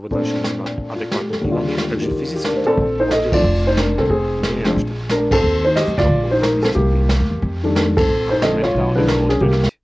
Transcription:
0.11 1.44 A#2 soft
0.11 1.45 A3 soft
0.11 1.45 C4 soft
0.11 1.45 D4 medium
0.11 brush sweep soft
0.11 kick soft
0.44 snare soft
0.44 hi-hat pedal soft
0.66 snare soft
0.78 brush sweep soft
0.78 kick soft
0.95 1.18 F4 soft
1.11 1.37 G4 soft
1.11 snare soft
1.11 hi-hat pedal soft
1.30 1.52 A4 soft
1.30 snare soft
1.41 2.76 D#2 soft
1.41 2.77 D3 soft
1.41 brush sweep soft
1.41 kick soft
1.48 2.79 G3 soft
1.48 2.81 F4 medium
1.78 snare soft
1.78 hi-hat pedal soft
2.00 2.77 D#3 soft
2.00 2.78 A#3 soft
2.00 2.33 G4 soft
2.11 brush sweep soft
2.11 kick soft
2.35 2.51 G4 soft
2.45 2.65 D4 soft
2.45 2.64 A#4 soft
2.45 snare soft
2.45 hi-hat pedal soft
2.56 2.73 C5 soft
2.67 2.97 C4 medium
2.67 3.00 A4 medium
2.67 2.83 D5 soft
2.77 3.41 A#1 medium
2.77 brush sweep soft
2.77 kick soft
3.00 3.10 D#4 medium
3.00 3.10 C5 medium
3.11 3.32 A4 medium
3.11 3.33 D#5 medium
3.11 snare soft
3.11 hi-hat pedal soft
3.32 3.43 F3 medium
3.32 3.43 A3 soft
3.32 3.43 C4 soft
3.32 3.43 D4 medium
3.32 3.64 F4 medium
3.32 3.67 D5 medium
3.32 kick medium
3.32 ride medium
3.43 3.94 F1 medium
3.43 brush sweep soft
3.67 3.78 D#4 medium
3.67 3.78 C5 medium
3.77 3.98 D4 medium
3.77 4.00 A#4 medium
3.77 snare soft
3.77 hi-hat pedal soft
3.98 4.09 C2 medium
3.98 4.10 C4 medium
3.98 4.11 A4 medium
3.98 snare soft
4.10 4.73 F1 medium
4.10 4.64 C4 medium
4.10 5.06 G#4 medium
4.10 brush sweep soft
4.10 kick soft
4.43 snare soft
4.43 hi-hat pedal medium
4.65 4.76 F3 medium
4.65 4.76 G#3 soft
4.65 4.76 C4 medium
4.65 4.76 D4 medium
4.65 snare soft
4.76 5.40 A#1 medium
4.76 brush sweep soft
4.76 kick soft
5.09 5.31 D4 medium
5.09 5.32 A#4 medium
5.09 snare soft
5.09 hi-hat pedal soft
5.31 5.63 C4 medium
5.31 5.63 A4 loud
5.31 kick medium
5.31 ride medium
5.42 5.84 D#2 medium
5.42 brush sweep soft
5.65 5.76 D#4 medium
5.65 5.77 C5 medium
5.76 5.97 G4 medium
5.76 5.98 D#5 medium
5.76 snare medium
5.76 hi-hat pedal soft
5.87 5.97 F2 medium
5.98 6.09 D2 medium
5.98 6.30 F4 medium
5.98 6.29 D5 medium
5.98 kick soft
5.98 snare soft
6.09 6.73 A#1 medium
6.09 brush sweep soft
6.09 kick soft
6.31 6.42 D#4 medium
6.31 6.42 C5 medium
6.42 6.63 D#4 medium
6.42 6.64 A#4 medium
6.42 snare soft
6.42 hi-hat pedal soft
6.63 6.69 C4 medium
6.63 6.68 A4 medium
6.63 snare soft
6.75 7.17 C2 medium
6.75 7.39 A#3 medium
6.75 7.78 G4 medium
6.75 brush sweep soft
6.75 kick soft
7.09 snare medium
7.09 hi-hat pedal medium
7.20 7.30 D#2 medium
7.30 7.41 E2 soft
7.42 8.05 F2 medium
7.42 brush sweep soft
7.42 kick soft
7.63 8.06 D#3 medium
7.63 8.06 G3 soft
7.63 8.07 A3 soft
7.63 7.76 D4 medium
7.75 7.82 D4 medium
7.75 7.80 A#4 medium
7.75 snare medium
7.75 hi-hat pedal soft
7.97 8.29 C4 medium
7.97 8.31 A4 medium
7.97 kick medium
7.97 ride medium
8.08 8.71 A#1 medium
8.08 brush sweep soft
8.30 8.42 D#4 medium
8.30 8.42 C5 medium
8.42 8.61 D3 soft
8.42 8.61 F3 soft
8.42 8.61 A3 soft
8.42 8.62 C4 medium
8.42 8.63 A4 medium
8.42 8.64 D#5 medium
8.42 snare soft
8.42 hi-hat pedal soft
8.62 8.95 F4 medium
8.62 8.94 C#5 medium
8.62 snare soft
8.75 9.38 B1 medium
8.75 brush sweep soft
8.75 kick soft
8.95 9.07 D3 soft
8.95 9.07 F3 medium
8.95 9.07 G#3 soft
8.95 9.07 D4 medium
8.95 9.08 E4 medium
8.95 9.08 B4 medium
9.08 9.29 D4 medium
9.08 9.30 A#4 medium
9.08 snare soft
9.08 hi-hat pedal medium
9.29 9.41 C#4 medium
9.29 9.40 G#4 medium
9.29 snare soft
9.41 9.69 C2 medium
9.41 9.69 A#3 medium
9.41 9.69 G4 medium
9.41 brush sweep soft
9.41 kick soft
9.53 snare soft
9.63 snare soft

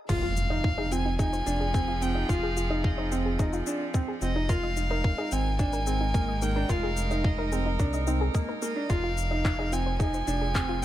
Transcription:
0.09 1.42 F1 medium
0.09 4.50 F3 medium
0.09 0.25 F4 medium
0.09 0.16 G#4 medium
0.09 0.93 F5 loud
0.09 kick loud
0.09 crash loud
0.09 impact medium
0.09 shaker soft
0.23 0.29 F4 loud
0.30 6.05 C4 medium
0.37 shaker medium
0.50 0.66 D#4 medium
0.64 0.71 D#4 medium
0.64 kick loud
0.78 0.86 D#4 medium
0.78 0.85 G#4 loud
0.78 5.16 G#4 medium
0.91 1.07 C4 medium
0.91 0.98 F4 medium
0.91 1.19 G#5 loud
0.91 shaker medium
1.05 1.12 D#4 loud
1.10 5.94 F4 medium
1.19 1.35 D#4 medium
1.19 1.26 G#4 medium
1.19 2.03 G#5 loud
1.19 kick loud
1.19 shaker soft
1.33 1.43 C5 medium
1.33 shaker soft
1.46 2.25 F1 medium
1.46 1.62 D4 medium
1.46 1.53 D#4 medium
1.46 shaker medium
1.61 1.71 G#4 medium
1.74 1.90 C4 medium
1.74 1.81 G#4 medium
1.74 kick loud
1.74 shaker soft
1.88 1.95 F4 medium
2.02 2.10 C4 medium
2.02 2.31 G5 loud
2.02 shaker medium
2.15 2.23 D#4 medium
2.29 3.62 F1 medium
2.29 2.36 D#4 medium
2.29 2.45 F4 medium
2.29 2.86 F5 medium
2.29 kick loud
2.29 shaker soft
2.43 2.50 G#4 loud
2.57 2.64 F4 medium
2.57 shaker medium
2.71 2.86 D#4 medium
2.71 2.77 D#4 loud
2.84 2.91 G#4 medium
2.84 3.39 D#5 medium
2.84 kick loud
2.98 3.06 D#4 medium
2.98 3.08 C5 medium
3.12 3.27 C4 medium
3.12 3.19 D#4 medium
3.12 shaker medium
3.26 3.36 G#4 medium
3.39 3.55 D#4 medium
3.39 3.46 G#4 medium
3.39 kick loud
3.39 shaker soft
3.53 3.60 F4 loud
3.53 shaker soft
3.67 3.83 D4 medium
3.67 shaker medium
3.94 4.10 C4 medium
3.94 4.01 D#4 medium
3.94 kick loud
3.94 shaker soft
4.08 4.15 G#4 loud
4.22 5.14 F1 loud
4.22 4.30 C4 medium
4.22 4.29 F4 medium
4.22 4.51 D#5 medium
4.22 shaker medium
4.36 4.44 D#4 medium
4.36 4.42 D#4 loud
4.49 8.90 G#3 medium
4.49 4.65 F4 medium
4.49 4.56 A#4 medium
4.49 5.34 F5 loud
4.49 kick loud
4.49 shaker soft
4.63 9.99 D#4 medium
4.63 4.73 D#5 medium
4.77 4.84 D#4 medium
4.77 shaker medium
4.86 10.66 A#4 medium
4.91 5.06 D#4 medium
4.91 5.01 A#4 medium
5.04 5.11 A#4 medium
5.04 kick loud
5.18 5.26 D#4 medium
5.18 5.25 G#4 loud
5.32 6.65 G#1 loud
5.32 5.48 C4 medium
5.32 5.60 G#5 loud
5.32 shaker medium
5.59 5.75 D4 medium
5.59 5.66 D#4 medium
5.59 6.44 G#5 loud
5.59 kick loud
5.59 shaker soft
5.73 5.80 A#4 loud
5.73 shaker soft
5.87 6.02 C4 medium
5.87 5.94 G#4 medium
5.87 shaker medium
5.93 9.82 A#5 medium
6.01 6.07 D#4 loud
6.14 6.30 A#3 medium
6.14 6.21 A#4 medium
6.14 kick loud
6.14 shaker soft
6.28 6.38 D#5 medium
6.42 6.50 A#3 medium
6.42 6.49 D#4 medium
6.42 6.72 G5 loud
6.42 shaker medium
6.56 6.64 D4 medium
6.56 6.66 A#4 medium
6.69 7.79 F1 medium
6.69 6.85 F4 medium
6.69 6.76 A#4 medium
6.69 7.27 F5 medium
6.69 kick loud
6.69 shaker soft
6.83 6.90 G#4 loud
6.97 shaker medium
7.11 7.27 D#4 medium
7.11 shaker soft
7.24 7.31 D#4 medium
7.24 7.80 D#5 medium
7.24 kick loud
7.38 7.46 D#4 medium
7.38 7.45 A#4 loud
7.52 7.68 C4 medium
7.52 7.59 G#4 medium
7.52 shaker medium
7.66 7.73 D#4 loud
7.79 8.30 C2 medium
7.79 7.95 D4 medium
7.79 7.86 A#4 medium
7.79 kick loud
7.79 shaker soft
7.93 8.04 D#5 medium
7.93 shaker soft
8.07 8.23 C4 medium
8.07 8.14 D#4 loud
8.07 shaker medium
8.21 8.25 G#4 loud
8.35 8.50 A#3 medium
8.35 8.45 D#5 medium
8.35 kick loud
8.35 shaker soft
8.49 8.53 A#4 loud
8.62 8.70 A#3 medium
8.62 8.92 D#5 medium
8.62 shaker medium
8.76 8.84 D4 medium
8.90 10.23 F1 medium
8.90 10.84 F3 medium
8.90 9.05 F4 loud
8.90 8.97 G#4 medium
8.90 9.74 F5 loud
8.90 kick loud
8.90 shaker soft
9.04 9.10 F4 loud
9.17 shaker medium
9.31 9.47 D#4 medium
9.42 10.84 C4 medium
9.42 9.52 D#4 medium
9.42 kick loud
9.42 clap medium
9.59 9.67 D#4 medium
9.59 9.65 G#4 loud
9.72 9.88 C4 medium
9.72 9.79 F4 medium
9.72 9.99 G#5 loud
9.72 shaker medium
9.86 10.84 F4 medium
9.86 9.93 C5 medium
10.00 10.15 D#4 medium
10.00 10.07 G#4 medium
10.00 10.84 G#4 medium
10.00 10.84 G#5 loud
10.00 kick loud
10.00 shaker soft
10.14 10.24 C5 medium
10.14 shaker soft
10.27 10.84 F1 medium
10.27 10.43 D4 medium
10.27 10.34 D#4 medium
10.27 shaker medium
10.41 10.51 G#4 medium
10.55 10.71 C4 medium
10.55 10.62 G#4 medium
10.55 kick loud
10.55 clap medium
10.55 shaker soft
10.69 10.76 F4 loud

